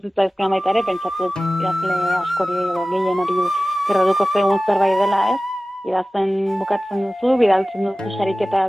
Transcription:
0, 0, Header, 1, 3, 480
1, 0, Start_track
1, 0, Tempo, 500000
1, 8220, End_track
2, 0, Start_track
2, 0, Title_t, "Shakuhachi"
2, 0, Program_c, 0, 77
2, 388, Note_on_c, 0, 88, 56
2, 455, Note_on_c, 0, 86, 82
2, 469, Note_off_c, 0, 88, 0
2, 1328, Note_off_c, 0, 86, 0
2, 1335, Note_on_c, 0, 88, 101
2, 2648, Note_on_c, 0, 83, 110
2, 2662, Note_off_c, 0, 88, 0
2, 2917, Note_off_c, 0, 83, 0
2, 2917, Note_on_c, 0, 84, 110
2, 3041, Note_off_c, 0, 84, 0
2, 3041, Note_on_c, 0, 85, 110
2, 3166, Note_off_c, 0, 85, 0
2, 3166, Note_on_c, 0, 86, 110
2, 4326, Note_on_c, 0, 81, 111
2, 4340, Note_off_c, 0, 86, 0
2, 4595, Note_off_c, 0, 81, 0
2, 4595, Note_on_c, 0, 82, 111
2, 4777, Note_off_c, 0, 82, 0
2, 4777, Note_on_c, 0, 83, 111
2, 5837, Note_off_c, 0, 83, 0
2, 6211, Note_on_c, 0, 81, 71
2, 6712, Note_on_c, 0, 77, 71
2, 6727, Note_off_c, 0, 81, 0
2, 7719, Note_on_c, 0, 80, 83
2, 7734, Note_off_c, 0, 77, 0
2, 7835, Note_off_c, 0, 80, 0
2, 7835, Note_on_c, 0, 81, 83
2, 8220, Note_off_c, 0, 81, 0
2, 8220, End_track
3, 0, Start_track
3, 0, Title_t, "Koto"
3, 0, Program_c, 1, 107
3, 1303, Note_on_c, 1, 52, 57
3, 4060, Note_off_c, 1, 52, 0
3, 7671, Note_on_c, 1, 45, 51
3, 8220, Note_off_c, 1, 45, 0
3, 8220, End_track
0, 0, End_of_file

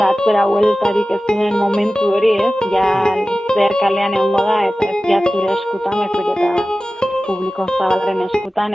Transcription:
0, 0, Header, 1, 2, 480
1, 0, Start_track
1, 0, Key_signature, -5, "major"
1, 0, Tempo, 441176
1, 1405, Time_signature, 4, 2, 24, 8
1, 9199, End_track
2, 0, Start_track
2, 0, Title_t, "Clean electric guitar"
2, 0, Program_c, 0, 27
2, 0, Note_on_c, 0, 72, 67
2, 197, Note_off_c, 0, 72, 0
2, 201, Note_on_c, 0, 73, 66
2, 654, Note_off_c, 0, 73, 0
2, 686, Note_on_c, 0, 72, 58
2, 921, Note_off_c, 0, 72, 0
2, 925, Note_on_c, 0, 70, 66
2, 1376, Note_off_c, 0, 70, 0
2, 1402, Note_on_c, 0, 68, 82
2, 1643, Note_off_c, 0, 68, 0
2, 1645, Note_on_c, 0, 70, 72
2, 1888, Note_off_c, 0, 70, 0
2, 1888, Note_on_c, 0, 72, 69
2, 2125, Note_off_c, 0, 72, 0
2, 2129, Note_on_c, 0, 73, 64
2, 2578, Note_off_c, 0, 73, 0
2, 2603, Note_on_c, 0, 72, 67
2, 2841, Note_off_c, 0, 72, 0
2, 2846, Note_on_c, 0, 70, 63
2, 3085, Note_off_c, 0, 70, 0
2, 3085, Note_on_c, 0, 68, 61
2, 3310, Note_off_c, 0, 68, 0
2, 3323, Note_on_c, 0, 68, 80
2, 3561, Note_on_c, 0, 70, 72
2, 3564, Note_off_c, 0, 68, 0
2, 3796, Note_off_c, 0, 70, 0
2, 3801, Note_on_c, 0, 72, 72
2, 4033, Note_off_c, 0, 72, 0
2, 4038, Note_on_c, 0, 73, 70
2, 4492, Note_off_c, 0, 73, 0
2, 4523, Note_on_c, 0, 72, 65
2, 4763, Note_off_c, 0, 72, 0
2, 4768, Note_on_c, 0, 70, 68
2, 5217, Note_off_c, 0, 70, 0
2, 5244, Note_on_c, 0, 68, 88
2, 5479, Note_off_c, 0, 68, 0
2, 5483, Note_on_c, 0, 65, 76
2, 5724, Note_off_c, 0, 65, 0
2, 5724, Note_on_c, 0, 73, 74
2, 5958, Note_off_c, 0, 73, 0
2, 5963, Note_on_c, 0, 70, 68
2, 6414, Note_off_c, 0, 70, 0
2, 6443, Note_on_c, 0, 68, 73
2, 6670, Note_off_c, 0, 68, 0
2, 6683, Note_on_c, 0, 68, 65
2, 6923, Note_off_c, 0, 68, 0
2, 6924, Note_on_c, 0, 65, 62
2, 7158, Note_on_c, 0, 68, 81
2, 7164, Note_off_c, 0, 65, 0
2, 7404, Note_off_c, 0, 68, 0
2, 7404, Note_on_c, 0, 70, 75
2, 7637, Note_off_c, 0, 70, 0
2, 7641, Note_on_c, 0, 72, 74
2, 7876, Note_off_c, 0, 72, 0
2, 7876, Note_on_c, 0, 73, 74
2, 8331, Note_off_c, 0, 73, 0
2, 8357, Note_on_c, 0, 72, 61
2, 8596, Note_off_c, 0, 72, 0
2, 8601, Note_on_c, 0, 70, 67
2, 9053, Note_off_c, 0, 70, 0
2, 9077, Note_on_c, 0, 68, 80
2, 9199, Note_off_c, 0, 68, 0
2, 9199, End_track
0, 0, End_of_file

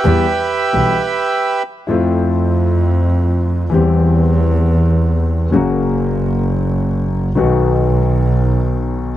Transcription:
0, 0, Header, 1, 4, 480
1, 0, Start_track
1, 0, Tempo, 500000
1, 8798, End_track
2, 0, Start_track
2, 0, Title_t, "Bandoneon"
2, 0, Program_c, 0, 23
2, 0, Note_on_c, 0, 67, 50
2, 0, Note_on_c, 0, 71, 52
2, 0, Note_on_c, 0, 76, 77
2, 1560, Note_off_c, 0, 71, 0
2, 1561, Note_off_c, 0, 67, 0
2, 1563, Note_off_c, 0, 76, 0
2, 8798, End_track
3, 0, Start_track
3, 0, Title_t, "Grand piano"
3, 0, Program_c, 1, 0
3, 38, Note_on_c, 1, 59, 52
3, 40, Note_on_c, 1, 55, 55
3, 42, Note_on_c, 1, 52, 74
3, 46, Note_on_c, 1, 40, 70
3, 46, Note_on_c, 1, 67, 67
3, 223, Note_off_c, 1, 59, 0
3, 224, Note_off_c, 1, 55, 0
3, 226, Note_off_c, 1, 52, 0
3, 227, Note_off_c, 1, 67, 0
3, 228, Note_off_c, 1, 40, 0
3, 699, Note_on_c, 1, 52, 37
3, 704, Note_on_c, 1, 55, 33
3, 704, Note_on_c, 1, 59, 35
3, 704, Note_on_c, 1, 67, 43
3, 707, Note_on_c, 1, 35, 45
3, 707, Note_on_c, 1, 47, 46
3, 887, Note_off_c, 1, 52, 0
3, 889, Note_off_c, 1, 55, 0
3, 889, Note_off_c, 1, 59, 0
3, 889, Note_off_c, 1, 67, 0
3, 891, Note_off_c, 1, 35, 0
3, 891, Note_off_c, 1, 47, 0
3, 1796, Note_on_c, 1, 64, 52
3, 1807, Note_on_c, 1, 41, 60
3, 1808, Note_on_c, 1, 57, 45
3, 1812, Note_on_c, 1, 53, 61
3, 1817, Note_on_c, 1, 60, 49
3, 1832, Note_on_c, 1, 65, 57
3, 3480, Note_off_c, 1, 64, 0
3, 3486, Note_off_c, 1, 41, 0
3, 3486, Note_off_c, 1, 57, 0
3, 3488, Note_off_c, 1, 53, 0
3, 3491, Note_off_c, 1, 60, 0
3, 3498, Note_off_c, 1, 65, 0
3, 3549, Note_on_c, 1, 52, 62
3, 3566, Note_on_c, 1, 55, 49
3, 3575, Note_on_c, 1, 40, 61
3, 3580, Note_on_c, 1, 60, 49
3, 3590, Note_on_c, 1, 67, 60
3, 5229, Note_off_c, 1, 55, 0
3, 5230, Note_off_c, 1, 52, 0
3, 5234, Note_off_c, 1, 40, 0
3, 5236, Note_off_c, 1, 60, 0
3, 5241, Note_off_c, 1, 67, 0
3, 5293, Note_on_c, 1, 49, 57
3, 5302, Note_on_c, 1, 54, 67
3, 5311, Note_on_c, 1, 42, 65
3, 5314, Note_on_c, 1, 58, 55
3, 5327, Note_on_c, 1, 66, 60
3, 6973, Note_off_c, 1, 49, 0
3, 6981, Note_off_c, 1, 54, 0
3, 6982, Note_off_c, 1, 42, 0
3, 6984, Note_off_c, 1, 58, 0
3, 6990, Note_off_c, 1, 66, 0
3, 7060, Note_on_c, 1, 51, 56
3, 7066, Note_on_c, 1, 54, 48
3, 7075, Note_on_c, 1, 35, 64
3, 7076, Note_on_c, 1, 47, 65
3, 7080, Note_on_c, 1, 59, 47
3, 7090, Note_on_c, 1, 66, 59
3, 8761, Note_off_c, 1, 51, 0
3, 8764, Note_off_c, 1, 54, 0
3, 8769, Note_off_c, 1, 35, 0
3, 8769, Note_off_c, 1, 47, 0
3, 8771, Note_off_c, 1, 59, 0
3, 8776, Note_off_c, 1, 66, 0
3, 8798, End_track
4, 0, Start_track
4, 0, Title_t, "Double bass"
4, 0, Program_c, 2, 43
4, 46, Note_on_c, 2, 40, 81
4, 227, Note_off_c, 2, 40, 0
4, 711, Note_on_c, 2, 35, 50
4, 893, Note_off_c, 2, 35, 0
4, 1818, Note_on_c, 2, 41, 67
4, 3491, Note_off_c, 2, 41, 0
4, 3573, Note_on_c, 2, 40, 80
4, 5233, Note_off_c, 2, 40, 0
4, 5317, Note_on_c, 2, 30, 77
4, 6985, Note_off_c, 2, 30, 0
4, 7080, Note_on_c, 2, 35, 79
4, 8771, Note_off_c, 2, 35, 0
4, 8798, End_track
0, 0, End_of_file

